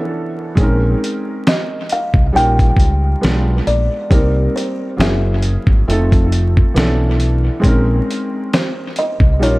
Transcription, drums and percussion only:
0.57 kick loud
0.57 closed hi-hat medium
1.04 closed hi-hat medium
1.47 snare loud
1.47 closed hi-hat medium
1.89 closed hi-hat medium
2.14 kick loud
2.37 closed hi-hat medium
2.59 kick medium
2.59 closed hi-hat medium
2.77 kick medium
2.77 closed hi-hat medium
3.23 snare loud
3.23 closed hi-hat medium
3.67 closed hi-hat medium
4.11 kick loud
4.11 closed hi-hat medium
4.57 closed hi-hat medium
5.00 snare loud
5.00 closed hi-hat medium
5.42 closed hi-hat medium
5.67 kick medium
5.90 closed hi-hat medium
6.12 kick medium
6.12 closed hi-hat soft
6.32 closed hi-hat medium
6.57 kick medium
6.76 snare loud
6.76 closed hi-hat medium
7.20 closed hi-hat medium
7.64 kick loud
7.64 closed hi-hat medium
8.11 closed hi-hat medium
8.53 snare loud
8.53 closed hi-hat medium
8.96 closed hi-hat medium
9.20 kick medium
9.43 closed hi-hat medium

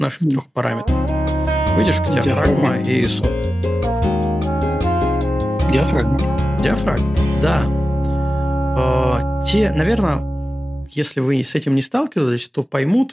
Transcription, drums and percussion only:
0.87 kick medium
0.87 closed hi-hat soft
1.07 closed hi-hat soft
1.27 cross-stick medium
1.27 closed hi-hat soft
1.47 kick soft
1.47 closed hi-hat soft
1.66 kick medium
1.66 cross-stick medium
1.66 closed hi-hat soft
1.86 closed hi-hat soft
2.06 closed hi-hat soft
2.25 kick soft
2.25 closed hi-hat soft
2.45 kick medium
2.45 cross-stick medium
2.45 closed hi-hat soft
2.64 closed hi-hat soft
2.84 closed hi-hat soft
3.04 kick soft
3.04 cross-stick medium
3.04 closed hi-hat soft
3.23 kick medium
3.23 closed hi-hat soft
3.43 closed hi-hat soft
3.63 closed hi-hat soft
3.82 kick soft
3.82 cross-stick medium
3.82 closed hi-hat soft
4.02 kick medium
4.02 closed hi-hat soft
4.22 closed hi-hat soft
4.42 cross-stick medium
4.42 closed hi-hat soft
4.61 kick soft
4.61 closed hi-hat soft
4.81 kick medium
4.81 cross-stick medium
4.81 closed hi-hat soft
5.01 closed hi-hat soft
5.21 closed hi-hat soft
5.40 kick soft
5.40 closed hi-hat soft
5.59 kick medium
5.59 cross-stick medium
5.59 closed hi-hat soft
5.80 closed hi-hat soft
5.99 closed hi-hat soft
6.18 kick soft
6.18 cross-stick medium
6.18 closed hi-hat soft
6.38 kick medium
6.38 closed hi-hat soft
6.59 closed hi-hat soft
6.78 closed hi-hat soft
6.97 kick soft
6.97 cross-stick medium
6.97 closed hi-hat soft
7.17 kick medium
7.17 crash medium

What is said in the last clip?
наших трех параметров? Выдержка, диафрагма, диафрагма. и ISO. Диафрагма. Диафрагма, да. Э, те, наверное, если вы с этим не сталкивались, то поймут